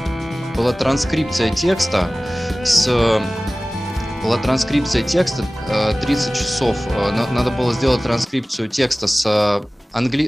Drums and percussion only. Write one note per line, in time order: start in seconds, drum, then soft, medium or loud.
0.05 kick loud
0.05 closed hi-hat medium
0.05 tambourine medium
0.05 muted conga soft
0.20 snare soft
0.20 closed hi-hat medium
0.31 open hi-hat medium
0.31 tambourine medium
0.31 low conga medium
0.44 closed hi-hat medium
0.55 kick loud
0.55 snare loud
0.55 tambourine loud
0.55 high conga medium
0.67 closed hi-hat medium
0.67 high conga medium
0.78 open hi-hat medium
0.78 tambourine soft
0.92 closed hi-hat medium
0.92 high conga medium
1.03 kick loud
1.03 closed hi-hat medium
1.03 tambourine soft
1.03 muted conga medium
1.16 closed hi-hat medium
1.28 open hi-hat medium
1.28 tambourine medium
1.28 muted conga medium
1.41 closed hi-hat soft
1.52 kick loud
1.52 snare loud
1.52 tambourine loud
1.52 high conga medium
1.65 closed hi-hat soft
1.77 open hi-hat medium
1.77 tambourine medium
1.77 low conga medium
1.90 closed hi-hat soft
2.00 kick loud
2.00 closed hi-hat medium
2.00 tambourine medium
2.00 muted conga soft
2.14 closed hi-hat soft
2.25 open hi-hat medium
2.25 tambourine medium
2.25 low conga medium
2.39 closed hi-hat medium
2.50 kick loud
2.50 snare loud
2.50 tambourine loud
2.50 high conga medium
2.63 closed hi-hat medium
2.63 high conga medium
2.74 open hi-hat medium
2.74 tambourine soft
2.87 closed hi-hat medium
2.87 high conga medium
2.99 kick loud
2.99 closed hi-hat medium
2.99 tambourine soft
2.99 muted conga medium
3.11 closed hi-hat medium
3.23 open hi-hat medium
3.23 tambourine medium
3.23 muted conga medium
3.36 closed hi-hat soft
3.47 kick loud
3.47 snare loud
3.47 tambourine loud
3.47 high conga medium
3.60 closed hi-hat soft
3.71 open hi-hat medium
3.71 tambourine medium
3.71 low conga medium
3.85 closed hi-hat medium
3.95 kick loud
3.95 closed hi-hat medium
3.95 tambourine medium
3.95 muted conga soft
4.09 closed hi-hat soft
4.20 open hi-hat medium
4.20 tambourine medium
4.20 low conga medium
4.33 closed hi-hat medium
4.44 kick loud
4.44 snare loud
4.44 tambourine loud
4.44 high conga medium
4.58 closed hi-hat medium
4.58 high conga medium
4.69 open hi-hat medium
4.82 closed hi-hat medium
4.82 high conga medium
4.93 kick loud
4.93 closed hi-hat medium
4.93 tambourine soft
4.93 muted conga medium
5.07 closed hi-hat soft
5.18 open hi-hat medium
5.18 tambourine medium
5.18 muted conga medium
5.32 closed hi-hat soft
5.42 kick loud
5.42 snare loud
5.42 tambourine loud
5.42 high conga medium
5.55 closed hi-hat soft
5.66 open hi-hat medium
5.66 tambourine medium
5.66 low conga medium
5.80 closed hi-hat medium
5.91 kick loud
5.91 closed hi-hat medium
5.91 tambourine medium
6.05 snare soft
6.05 closed hi-hat soft
6.16 open hi-hat medium
6.16 tambourine medium
6.16 low conga medium
6.29 closed hi-hat medium
6.40 kick loud
6.40 snare loud
6.40 tambourine loud
6.40 high conga medium
6.53 closed hi-hat medium
6.53 high conga medium
6.64 open hi-hat medium
6.64 tambourine soft
6.78 closed hi-hat soft
6.78 high conga medium
6.89 kick medium
6.89 closed hi-hat medium
6.89 tambourine soft
6.89 muted conga medium
7.03 closed hi-hat soft
7.14 open hi-hat medium
7.14 tambourine medium
7.14 muted conga medium
7.27 closed hi-hat soft
7.38 kick loud
7.38 snare loud
7.38 tambourine loud
7.38 high conga medium
7.51 closed hi-hat soft
7.62 open hi-hat medium
7.62 tambourine soft
7.62 low conga medium
7.76 closed hi-hat medium
7.86 kick loud
7.86 closed hi-hat medium
7.86 tambourine soft
7.86 muted conga soft
8.00 snare soft
8.00 closed hi-hat soft
8.11 open hi-hat medium
8.11 tambourine medium
8.11 low conga medium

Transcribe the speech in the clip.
была транскрипция текста с была транскрипция текста 30 э, часов. Э, надо было сделать транскрипцию текста с англи...